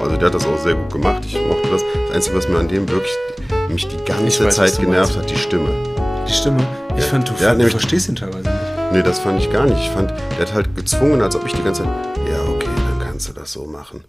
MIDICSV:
0, 0, Header, 1, 6, 480
1, 0, Start_track
1, 0, Tempo, 618557
1, 795, Time_signature, 4, 2, 24, 8
1, 10325, End_track
2, 0, Start_track
2, 0, Title_t, "Flute"
2, 0, Program_c, 0, 73
2, 0, Note_on_c, 0, 64, 72
2, 310, Note_off_c, 0, 64, 0
2, 315, Note_on_c, 0, 64, 69
2, 670, Note_off_c, 0, 64, 0
2, 795, Note_on_c, 0, 71, 73
2, 849, Note_off_c, 0, 71, 0
2, 1034, Note_on_c, 0, 71, 84
2, 1751, Note_on_c, 0, 74, 91
2, 1763, Note_off_c, 0, 71, 0
2, 2029, Note_off_c, 0, 74, 0
2, 2237, Note_on_c, 0, 74, 88
2, 2592, Note_off_c, 0, 74, 0
2, 2714, Note_on_c, 0, 73, 89
2, 2768, Note_off_c, 0, 73, 0
2, 2958, Note_on_c, 0, 73, 86
2, 3680, Note_off_c, 0, 73, 0
2, 3680, Note_on_c, 0, 73, 90
2, 3922, Note_off_c, 0, 73, 0
2, 3922, Note_on_c, 0, 73, 82
2, 4644, Note_on_c, 0, 69, 80
2, 4656, Note_off_c, 0, 73, 0
2, 4879, Note_off_c, 0, 69, 0
2, 4883, Note_on_c, 0, 68, 75
2, 5125, Note_on_c, 0, 64, 71
2, 5137, Note_off_c, 0, 68, 0
2, 5363, Note_on_c, 0, 69, 64
2, 5374, Note_off_c, 0, 64, 0
2, 6078, Note_off_c, 0, 69, 0
2, 6559, Note_on_c, 0, 66, 74
2, 6780, Note_off_c, 0, 66, 0
2, 6798, Note_on_c, 0, 68, 76
2, 7033, Note_on_c, 0, 69, 85
2, 7045, Note_off_c, 0, 68, 0
2, 7268, Note_on_c, 0, 71, 76
2, 7280, Note_off_c, 0, 69, 0
2, 7508, Note_off_c, 0, 71, 0
2, 7513, Note_on_c, 0, 68, 76
2, 7751, Note_on_c, 0, 66, 70
2, 7763, Note_off_c, 0, 68, 0
2, 7895, Note_on_c, 0, 64, 61
2, 7907, Note_off_c, 0, 66, 0
2, 8233, Note_off_c, 0, 64, 0
2, 8475, Note_on_c, 0, 66, 74
2, 8713, Note_on_c, 0, 68, 82
2, 8725, Note_off_c, 0, 66, 0
2, 9192, Note_on_c, 0, 70, 75
2, 9203, Note_off_c, 0, 68, 0
2, 9427, Note_on_c, 0, 71, 96
2, 9439, Note_off_c, 0, 70, 0
2, 9809, Note_on_c, 0, 68, 76
2, 9821, Note_off_c, 0, 71, 0
2, 10150, Note_off_c, 0, 68, 0
2, 10325, End_track
3, 0, Start_track
3, 0, Title_t, "Tenor saxophone"
3, 0, Program_c, 1, 66
3, 0, Note_on_c, 1, 61, 82
3, 319, Note_off_c, 1, 61, 0
3, 325, Note_on_c, 1, 61, 91
3, 676, Note_off_c, 1, 61, 0
3, 810, Note_on_c, 1, 66, 90
3, 915, Note_off_c, 1, 66, 0
3, 1050, Note_on_c, 1, 68, 107
3, 1766, Note_on_c, 1, 71, 92
3, 1778, Note_off_c, 1, 68, 0
3, 2037, Note_off_c, 1, 71, 0
3, 2250, Note_on_c, 1, 71, 99
3, 2599, Note_off_c, 1, 71, 0
3, 2728, Note_on_c, 1, 69, 100
3, 2833, Note_off_c, 1, 69, 0
3, 2971, Note_on_c, 1, 68, 108
3, 3689, Note_on_c, 1, 69, 89
3, 3701, Note_off_c, 1, 68, 0
3, 3929, Note_on_c, 1, 68, 97
3, 3941, Note_off_c, 1, 69, 0
3, 4650, Note_on_c, 1, 66, 95
3, 4662, Note_off_c, 1, 68, 0
3, 4882, Note_off_c, 1, 66, 0
3, 4889, Note_on_c, 1, 64, 80
3, 5133, Note_on_c, 1, 61, 82
3, 5144, Note_off_c, 1, 64, 0
3, 5371, Note_on_c, 1, 66, 84
3, 5383, Note_off_c, 1, 61, 0
3, 6083, Note_off_c, 1, 66, 0
3, 6568, Note_on_c, 1, 63, 89
3, 6785, Note_off_c, 1, 63, 0
3, 6805, Note_on_c, 1, 64, 88
3, 7045, Note_on_c, 1, 66, 99
3, 7056, Note_off_c, 1, 64, 0
3, 7284, Note_on_c, 1, 68, 101
3, 7296, Note_off_c, 1, 66, 0
3, 7519, Note_off_c, 1, 68, 0
3, 7523, Note_on_c, 1, 64, 85
3, 7759, Note_on_c, 1, 63, 83
3, 7771, Note_off_c, 1, 64, 0
3, 7908, Note_on_c, 1, 61, 76
3, 7920, Note_off_c, 1, 63, 0
3, 8240, Note_off_c, 1, 61, 0
3, 8479, Note_on_c, 1, 63, 92
3, 8721, Note_on_c, 1, 65, 101
3, 8733, Note_off_c, 1, 63, 0
3, 9195, Note_on_c, 1, 66, 88
3, 9207, Note_off_c, 1, 65, 0
3, 9437, Note_on_c, 1, 68, 104
3, 9449, Note_off_c, 1, 66, 0
3, 9823, Note_on_c, 1, 65, 83
3, 9835, Note_off_c, 1, 68, 0
3, 10157, Note_off_c, 1, 65, 0
3, 10325, End_track
4, 0, Start_track
4, 0, Title_t, "Upright piano"
4, 0, Program_c, 2, 0
4, 68, Note_on_c, 2, 57, 63
4, 74, Note_on_c, 2, 61, 61
4, 76, Note_on_c, 2, 64, 62
4, 81, Note_on_c, 2, 66, 75
4, 546, Note_off_c, 2, 66, 0
4, 548, Note_on_c, 2, 59, 55
4, 552, Note_on_c, 2, 63, 48
4, 558, Note_on_c, 2, 66, 49
4, 562, Note_on_c, 2, 69, 61
4, 752, Note_off_c, 2, 57, 0
4, 755, Note_off_c, 2, 61, 0
4, 756, Note_off_c, 2, 64, 0
4, 1014, Note_off_c, 2, 59, 0
4, 1020, Note_off_c, 2, 63, 0
4, 1025, Note_off_c, 2, 66, 0
4, 1025, Note_on_c, 2, 59, 59
4, 1032, Note_on_c, 2, 63, 59
4, 1037, Note_on_c, 2, 66, 55
4, 1041, Note_on_c, 2, 71, 69
4, 1240, Note_off_c, 2, 69, 0
4, 1327, Note_off_c, 2, 59, 0
4, 1330, Note_off_c, 2, 63, 0
4, 1333, Note_off_c, 2, 66, 0
4, 1335, Note_off_c, 2, 71, 0
4, 1987, Note_on_c, 2, 59, 63
4, 1992, Note_on_c, 2, 62, 61
4, 1996, Note_on_c, 2, 65, 60
4, 2001, Note_on_c, 2, 68, 73
4, 2172, Note_off_c, 2, 59, 0
4, 2175, Note_off_c, 2, 62, 0
4, 2177, Note_off_c, 2, 65, 0
4, 2180, Note_off_c, 2, 68, 0
4, 3189, Note_on_c, 2, 57, 55
4, 3192, Note_on_c, 2, 61, 54
4, 3199, Note_on_c, 2, 64, 48
4, 3203, Note_on_c, 2, 68, 64
4, 3373, Note_off_c, 2, 57, 0
4, 3375, Note_off_c, 2, 61, 0
4, 3378, Note_off_c, 2, 64, 0
4, 3380, Note_off_c, 2, 68, 0
4, 3905, Note_on_c, 2, 57, 49
4, 3910, Note_on_c, 2, 61, 51
4, 3914, Note_on_c, 2, 64, 55
4, 3919, Note_on_c, 2, 68, 55
4, 4591, Note_off_c, 2, 57, 0
4, 4593, Note_off_c, 2, 61, 0
4, 4595, Note_off_c, 2, 64, 0
4, 4598, Note_off_c, 2, 68, 0
4, 4624, Note_on_c, 2, 57, 67
4, 4632, Note_on_c, 2, 61, 65
4, 4634, Note_on_c, 2, 64, 64
4, 4640, Note_on_c, 2, 80, 80
4, 5310, Note_off_c, 2, 57, 0
4, 5314, Note_off_c, 2, 61, 0
4, 5315, Note_off_c, 2, 64, 0
4, 5318, Note_off_c, 2, 80, 0
4, 5347, Note_on_c, 2, 57, 64
4, 5352, Note_on_c, 2, 61, 52
4, 5356, Note_on_c, 2, 64, 49
4, 5362, Note_on_c, 2, 66, 69
4, 6032, Note_off_c, 2, 57, 0
4, 6034, Note_off_c, 2, 61, 0
4, 6036, Note_off_c, 2, 64, 0
4, 6039, Note_off_c, 2, 66, 0
4, 7268, Note_on_c, 2, 57, 60
4, 7273, Note_on_c, 2, 61, 50
4, 7278, Note_on_c, 2, 64, 53
4, 7283, Note_on_c, 2, 68, 64
4, 7453, Note_off_c, 2, 57, 0
4, 7455, Note_off_c, 2, 61, 0
4, 7458, Note_off_c, 2, 64, 0
4, 7460, Note_off_c, 2, 68, 0
4, 9188, Note_on_c, 2, 59, 62
4, 9192, Note_on_c, 2, 62, 55
4, 9197, Note_on_c, 2, 65, 59
4, 9200, Note_on_c, 2, 68, 68
4, 9373, Note_off_c, 2, 59, 0
4, 9375, Note_off_c, 2, 62, 0
4, 9377, Note_off_c, 2, 65, 0
4, 9379, Note_off_c, 2, 68, 0
4, 9669, Note_on_c, 2, 59, 62
4, 9674, Note_on_c, 2, 62, 58
4, 9679, Note_on_c, 2, 65, 56
4, 9686, Note_on_c, 2, 68, 60
4, 9969, Note_off_c, 2, 59, 0
4, 9971, Note_off_c, 2, 62, 0
4, 9974, Note_off_c, 2, 65, 0
4, 9977, Note_off_c, 2, 68, 0
4, 10325, End_track
5, 0, Start_track
5, 0, Title_t, "Upright bass"
5, 0, Program_c, 3, 32
5, 76, Note_on_c, 3, 32, 73
5, 266, Note_off_c, 3, 32, 0
5, 556, Note_on_c, 3, 30, 77
5, 747, Note_off_c, 3, 30, 0
5, 798, Note_on_c, 3, 32, 84
5, 1178, Note_off_c, 3, 32, 0
5, 1759, Note_on_c, 3, 37, 94
5, 1948, Note_off_c, 3, 37, 0
5, 1996, Note_on_c, 3, 38, 87
5, 2187, Note_off_c, 3, 38, 0
5, 2622, Note_on_c, 3, 29, 82
5, 2697, Note_off_c, 3, 29, 0
5, 2716, Note_on_c, 3, 30, 89
5, 3097, Note_off_c, 3, 30, 0
5, 3917, Note_on_c, 3, 32, 85
5, 4107, Note_off_c, 3, 32, 0
5, 4396, Note_on_c, 3, 28, 79
5, 4586, Note_off_c, 3, 28, 0
5, 4636, Note_on_c, 3, 30, 81
5, 5017, Note_off_c, 3, 30, 0
5, 5744, Note_on_c, 3, 37, 89
5, 5840, Note_on_c, 3, 42, 82
5, 5852, Note_off_c, 3, 37, 0
5, 6029, Note_off_c, 3, 42, 0
5, 6084, Note_on_c, 3, 30, 83
5, 6271, Note_off_c, 3, 30, 0
5, 6323, Note_on_c, 3, 28, 76
5, 6510, Note_off_c, 3, 28, 0
5, 6558, Note_on_c, 3, 30, 86
5, 6861, Note_off_c, 3, 30, 0
5, 7276, Note_on_c, 3, 33, 78
5, 7867, Note_off_c, 3, 33, 0
5, 7902, Note_on_c, 3, 30, 80
5, 7977, Note_off_c, 3, 30, 0
5, 8237, Note_on_c, 3, 30, 84
5, 8427, Note_off_c, 3, 30, 0
5, 8477, Note_on_c, 3, 32, 78
5, 8781, Note_off_c, 3, 32, 0
5, 8956, Note_on_c, 3, 39, 92
5, 9146, Note_off_c, 3, 39, 0
5, 9437, Note_on_c, 3, 37, 95
5, 9741, Note_off_c, 3, 37, 0
5, 9820, Note_on_c, 3, 35, 81
5, 9896, Note_off_c, 3, 35, 0
5, 9918, Note_on_c, 3, 35, 90
5, 10108, Note_off_c, 3, 35, 0
5, 10159, Note_on_c, 3, 29, 74
5, 10325, Note_off_c, 3, 29, 0
5, 10325, End_track
6, 0, Start_track
6, 0, Title_t, "Drums"
6, 75, Note_on_c, 9, 36, 82
6, 152, Note_off_c, 9, 36, 0
6, 220, Note_on_c, 9, 51, 59
6, 221, Note_on_c, 9, 38, 29
6, 298, Note_off_c, 9, 38, 0
6, 298, Note_off_c, 9, 51, 0
6, 315, Note_on_c, 9, 44, 49
6, 315, Note_on_c, 9, 51, 71
6, 316, Note_on_c, 9, 38, 106
6, 393, Note_off_c, 9, 44, 0
6, 393, Note_off_c, 9, 51, 0
6, 394, Note_off_c, 9, 38, 0
6, 554, Note_on_c, 9, 36, 78
6, 632, Note_off_c, 9, 36, 0
6, 701, Note_on_c, 9, 51, 58
6, 778, Note_off_c, 9, 51, 0
6, 795, Note_on_c, 9, 36, 109
6, 796, Note_on_c, 9, 51, 60
6, 873, Note_off_c, 9, 36, 0
6, 873, Note_off_c, 9, 51, 0
6, 937, Note_on_c, 9, 38, 28
6, 1014, Note_off_c, 9, 38, 0
6, 1177, Note_on_c, 9, 51, 49
6, 1255, Note_off_c, 9, 51, 0
6, 1270, Note_on_c, 9, 44, 47
6, 1270, Note_on_c, 9, 51, 65
6, 1273, Note_on_c, 9, 38, 109
6, 1347, Note_off_c, 9, 44, 0
6, 1347, Note_off_c, 9, 51, 0
6, 1350, Note_off_c, 9, 38, 0
6, 1510, Note_on_c, 9, 36, 100
6, 1588, Note_off_c, 9, 36, 0
6, 1662, Note_on_c, 9, 51, 53
6, 1739, Note_off_c, 9, 51, 0
6, 1750, Note_on_c, 9, 51, 74
6, 1828, Note_off_c, 9, 51, 0
6, 1897, Note_on_c, 9, 38, 34
6, 1974, Note_off_c, 9, 38, 0
6, 1994, Note_on_c, 9, 36, 81
6, 2072, Note_off_c, 9, 36, 0
6, 2138, Note_on_c, 9, 51, 59
6, 2139, Note_on_c, 9, 38, 32
6, 2216, Note_off_c, 9, 38, 0
6, 2216, Note_off_c, 9, 51, 0
6, 2233, Note_on_c, 9, 44, 51
6, 2233, Note_on_c, 9, 51, 70
6, 2234, Note_on_c, 9, 38, 98
6, 2311, Note_off_c, 9, 44, 0
6, 2311, Note_off_c, 9, 51, 0
6, 2312, Note_off_c, 9, 38, 0
6, 2616, Note_on_c, 9, 51, 61
6, 2694, Note_off_c, 9, 51, 0
6, 2713, Note_on_c, 9, 51, 61
6, 2714, Note_on_c, 9, 36, 91
6, 2790, Note_off_c, 9, 51, 0
6, 2791, Note_off_c, 9, 36, 0
6, 2853, Note_on_c, 9, 38, 28
6, 2931, Note_off_c, 9, 38, 0
6, 3091, Note_on_c, 9, 51, 48
6, 3169, Note_off_c, 9, 51, 0
6, 3186, Note_on_c, 9, 44, 48
6, 3186, Note_on_c, 9, 51, 67
6, 3189, Note_on_c, 9, 38, 102
6, 3264, Note_off_c, 9, 44, 0
6, 3264, Note_off_c, 9, 51, 0
6, 3267, Note_off_c, 9, 38, 0
6, 3429, Note_on_c, 9, 36, 90
6, 3507, Note_off_c, 9, 36, 0
6, 3579, Note_on_c, 9, 51, 53
6, 3656, Note_off_c, 9, 51, 0
6, 3668, Note_on_c, 9, 51, 65
6, 3674, Note_on_c, 9, 36, 79
6, 3745, Note_off_c, 9, 51, 0
6, 3751, Note_off_c, 9, 36, 0
6, 3813, Note_on_c, 9, 38, 36
6, 3891, Note_off_c, 9, 38, 0
6, 3914, Note_on_c, 9, 36, 71
6, 3992, Note_off_c, 9, 36, 0
6, 4059, Note_on_c, 9, 38, 30
6, 4059, Note_on_c, 9, 51, 63
6, 4136, Note_off_c, 9, 51, 0
6, 4137, Note_off_c, 9, 38, 0
6, 4156, Note_on_c, 9, 44, 51
6, 4156, Note_on_c, 9, 51, 63
6, 4157, Note_on_c, 9, 38, 112
6, 4233, Note_off_c, 9, 44, 0
6, 4233, Note_off_c, 9, 51, 0
6, 4234, Note_off_c, 9, 38, 0
6, 4395, Note_on_c, 9, 36, 72
6, 4472, Note_off_c, 9, 36, 0
6, 4538, Note_on_c, 9, 51, 57
6, 4616, Note_off_c, 9, 51, 0
6, 4634, Note_on_c, 9, 51, 65
6, 4635, Note_on_c, 9, 36, 94
6, 4711, Note_off_c, 9, 51, 0
6, 4712, Note_off_c, 9, 36, 0
6, 4776, Note_on_c, 9, 38, 32
6, 4853, Note_off_c, 9, 38, 0
6, 5016, Note_on_c, 9, 51, 50
6, 5093, Note_off_c, 9, 51, 0
6, 5111, Note_on_c, 9, 44, 53
6, 5111, Note_on_c, 9, 51, 67
6, 5114, Note_on_c, 9, 38, 105
6, 5189, Note_off_c, 9, 44, 0
6, 5189, Note_off_c, 9, 51, 0
6, 5192, Note_off_c, 9, 38, 0
6, 5353, Note_on_c, 9, 36, 100
6, 5431, Note_off_c, 9, 36, 0
6, 5509, Note_on_c, 9, 51, 50
6, 5586, Note_off_c, 9, 51, 0
6, 5597, Note_on_c, 9, 51, 77
6, 5674, Note_off_c, 9, 51, 0
6, 5740, Note_on_c, 9, 38, 33
6, 5817, Note_off_c, 9, 38, 0
6, 5983, Note_on_c, 9, 51, 54
6, 6061, Note_off_c, 9, 51, 0
6, 6078, Note_on_c, 9, 44, 48
6, 6078, Note_on_c, 9, 51, 77
6, 6079, Note_on_c, 9, 38, 109
6, 6156, Note_off_c, 9, 44, 0
6, 6156, Note_off_c, 9, 51, 0
6, 6157, Note_off_c, 9, 38, 0
6, 6459, Note_on_c, 9, 51, 61
6, 6536, Note_off_c, 9, 51, 0
6, 6556, Note_on_c, 9, 49, 80
6, 6556, Note_on_c, 9, 51, 64
6, 6557, Note_on_c, 9, 36, 102
6, 6634, Note_off_c, 9, 36, 0
6, 6634, Note_off_c, 9, 49, 0
6, 6634, Note_off_c, 9, 51, 0
6, 6697, Note_on_c, 9, 38, 29
6, 6775, Note_off_c, 9, 38, 0
6, 6935, Note_on_c, 9, 51, 47
6, 7013, Note_off_c, 9, 51, 0
6, 7032, Note_on_c, 9, 44, 51
6, 7032, Note_on_c, 9, 51, 72
6, 7035, Note_on_c, 9, 38, 93
6, 7109, Note_off_c, 9, 44, 0
6, 7109, Note_off_c, 9, 51, 0
6, 7112, Note_off_c, 9, 38, 0
6, 7273, Note_on_c, 9, 36, 100
6, 7351, Note_off_c, 9, 36, 0
6, 7426, Note_on_c, 9, 51, 51
6, 7503, Note_off_c, 9, 51, 0
6, 7514, Note_on_c, 9, 51, 77
6, 7517, Note_on_c, 9, 36, 95
6, 7592, Note_off_c, 9, 51, 0
6, 7595, Note_off_c, 9, 36, 0
6, 7661, Note_on_c, 9, 38, 37
6, 7738, Note_off_c, 9, 38, 0
6, 7758, Note_on_c, 9, 36, 76
6, 7836, Note_off_c, 9, 36, 0
6, 7903, Note_on_c, 9, 51, 64
6, 7904, Note_on_c, 9, 38, 34
6, 7981, Note_off_c, 9, 51, 0
6, 7982, Note_off_c, 9, 38, 0
6, 7999, Note_on_c, 9, 44, 53
6, 7999, Note_on_c, 9, 51, 66
6, 8000, Note_on_c, 9, 38, 101
6, 8077, Note_off_c, 9, 38, 0
6, 8077, Note_off_c, 9, 44, 0
6, 8077, Note_off_c, 9, 51, 0
6, 8236, Note_on_c, 9, 36, 84
6, 8313, Note_off_c, 9, 36, 0
6, 8379, Note_on_c, 9, 51, 61
6, 8456, Note_off_c, 9, 51, 0
6, 8474, Note_on_c, 9, 51, 60
6, 8476, Note_on_c, 9, 36, 103
6, 8552, Note_off_c, 9, 51, 0
6, 8553, Note_off_c, 9, 36, 0
6, 8615, Note_on_c, 9, 38, 32
6, 8693, Note_off_c, 9, 38, 0
6, 8856, Note_on_c, 9, 51, 49
6, 8934, Note_off_c, 9, 51, 0
6, 8950, Note_on_c, 9, 44, 49
6, 8950, Note_on_c, 9, 51, 70
6, 8953, Note_on_c, 9, 38, 94
6, 9027, Note_off_c, 9, 44, 0
6, 9027, Note_off_c, 9, 51, 0
6, 9030, Note_off_c, 9, 38, 0
6, 9191, Note_on_c, 9, 36, 94
6, 9269, Note_off_c, 9, 36, 0
6, 9341, Note_on_c, 9, 51, 50
6, 9418, Note_off_c, 9, 51, 0
6, 9428, Note_on_c, 9, 51, 72
6, 9506, Note_off_c, 9, 51, 0
6, 9574, Note_on_c, 9, 38, 34
6, 9652, Note_off_c, 9, 38, 0
6, 9675, Note_on_c, 9, 36, 82
6, 9752, Note_off_c, 9, 36, 0
6, 9817, Note_on_c, 9, 51, 59
6, 9818, Note_on_c, 9, 38, 32
6, 9895, Note_off_c, 9, 38, 0
6, 9895, Note_off_c, 9, 51, 0
6, 9910, Note_on_c, 9, 44, 46
6, 9910, Note_on_c, 9, 51, 63
6, 9911, Note_on_c, 9, 38, 105
6, 9988, Note_off_c, 9, 38, 0
6, 9988, Note_off_c, 9, 44, 0
6, 9988, Note_off_c, 9, 51, 0
6, 10296, Note_on_c, 9, 51, 57
6, 10325, Note_off_c, 9, 51, 0
6, 10325, End_track
0, 0, End_of_file